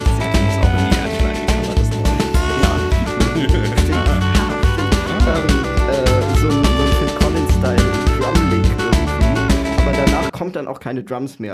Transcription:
<<
  \new Staff \with { instrumentName = "Tenor saxophone" } { \time 4/4 \key d \major \tempo 4 = 210 r8 e'4. b4. a8~ | a4 a8 r2 r8 | fis'2 e'8 d'8 d'8 r8 | r4. fis'8 d'8 fis'8 fis'8 d'8 |
fis'8 fis'8 d'8 fis'8 fis'8 d'8 fis'8 d'8~ | d'8 r8 a'8 f'8 a'8 d''8 d''4~ | d''4 r2 d'4 | a'8 c''8 a'4 r8 fis'8 e'8 d'8 |
e'8 fis'8 e'8 e'8 e'8 e'4. | }
  \new Staff \with { instrumentName = "Steel-string acoustic guitar" } { \time 4/4 \key d \major <a, e g cis' g' a'>8 <g cis' g' a'>8 <a, e g cis' g' a'>8 <g cis' g' a'>8 <g cis' g' a'>8 <g cis' g' a'>8 <a, e g cis' g' a'>8 <g cis' g' a'>8 | <d a d' fis' a'>8 <d' fis' a'>8 <d a d' fis' a'>8 <d' fis' a'>8 <a d' fis' a'>8 <d' fis' a'>8 <d a d' fis' a'>8 <d' fis' a'>8 | <d a d' fis' a'>8 <d' fis' a'>8 <d a d' fis' a'>8 <d' fis' a'>8 <a d' fis' a'>8 <d' fis' a'>8 <d a d' fis' a'>8 <d' fis' a'>8 | <d a d' fis' a'>8 <d' fis' a'>8 <d a d' fis' a'>8 <d' fis' a'>8 <a d' fis' a'>8 <d' fis' a'>8 <d a d' fis' a'>8 <d' fis' a'>8 |
<g d' g' b'>8 <d' g' b'>8 <g d' g' b'>8 <d' g' b'>8 <g d' g' b'>8 <d' g' b'>8 <g d' g' b'>8 <d' g' b'>8 | <d a d' fis' a'>8 <d' fis' a'>8 <d a d' fis' a'>8 <d' fis' a'>8 <a d' fis' a'>8 <d' fis' a'>8 <d a d' fis' a'>8 <d' fis' a'>8 | <d a d' fis' a'>8 <d' fis' a'>8 <d a d' fis' a'>8 <d' fis' a'>8 <a d' fis' a'>8 <d' fis' a'>8 <d a d' fis' a'>8 <d' fis' a'>8 | <d a d' fis' a'>8 <d' fis' a'>8 <d a d' fis' a'>8 <d' fis' a'>8 <a d' fis' a'>8 <d' fis' a'>8 <d a d' fis' a'>8 <d' fis' a'>8 |
<a, e g cis' g' a'>8 <g cis' g' a'>8 <a, e g cis' g' a'>8 <g cis' g' a'>8 <g cis' g' a'>8 <g cis' g' a'>8 <a, e g cis' g' a'>8 <g cis' g' a'>8 | }
  \new Staff \with { instrumentName = "Upright bass" } { \clef bass \time 4/4 \key d \major a,4 g,4 fis,4 e,4 | d,8 r8 b,,4 a,,4 c,4 | d,4 e,4 fis,8 r8 b,4 | a,4 e,4 fis,4 d,8 r8 |
g,4 e,4 d,4 c,4 | d,4 g,,4 a,,4 c,4 | d,8 r8 e,4 fis,4 g,8 r8 | a,4 fis,4 a,8 r8 d,4 |
a,,4 cis,4 b,,4 cis,4 | }
  \new DrumStaff \with { instrumentName = "Drums" } \drummode { \time 4/4 <bd sn>8 sn8 <hhp bd sn>8 sn8 <bd sn>8 sn8 <hhp bd sn>8 sn16 sn16 | <bd sn>8 sn8 <hhp bd sn>8 sn16 sn16 <bd sn>8 sn8 <hhp bd sn>8 sn8 | <cymc bd sn>8 sn8 <hhp bd sn>8 sn8 <bd sn>8 sn8 <hhp bd sn>8 sn8 | <bd sn>8 sn8 <hhp bd sn>8 sn8 <bd sn>8 sn8 <hhp bd sn>8 sn8 |
<bd sn>8 sn8 <hhp bd sn>8 sn8 <bd sn>8 sn8 <hhp bd sn>8 sn8 | <bd sn>8 sn8 <hhp bd sn>8 sn16 sn16 <bd sn>8 sn8 <hhp bd sn>8 sn16 sn16 | <bd sn>8 sn8 <hhp bd sn>8 sn8 <bd sn>8 sn8 <hhp bd sn>8 sn16 sn16 | <bd sn>8 sn8 <hhp bd sn>8 sn8 <bd sn>8 sn8 <hhp bd sn>8 sn8 |
<bd sn>8 sn8 <hhp bd sn>8 sn16 sn16 <bd sn>8 sn8 <hhp bd sn>8 sn8 | }
>>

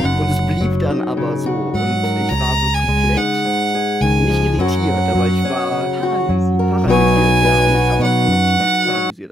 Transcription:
<<
  \new Staff \with { instrumentName = "Fiddle" } { \time 4/4 \key fis \major \tempo 4 = 105 fis''4 r2 fis''4 | ais''8. gis''8. fis''4. gis''4 | fis''2. r4 | gis''2 fis''2 | }
  \new Staff \with { instrumentName = "Steel-string acoustic guitar" } { \time 4/4 \key fis \major << { r4. dis'4 fis'4 ais'8 | r4. dis'4 gis'4. | <fis cis' fis' ais'>4. cis'4 fis'4 ais'8 | <fis dis' fis' b'>8 dis'8 b'8 fis'4 fis'8 dis'4 | } \\ { <fis, fis>4 fis4 cis4 fis4 | cis4 gis4 gis,4 dis8 eis8 | fis,4 fis4 cis4 fis4 | b,2 fis4. fis8 | } >> }
  \new Staff \with { instrumentName = "Fingered electric bass" } { \clef bass \time 4/4 \key fis \major fis,,4 fis,,8 r4. gis,4 | cis,4 cis,8 r4. cis,4 | fis,4 fis,8 r4. fis,4 | b,,2 b,8 fis,8 r4 | }
>>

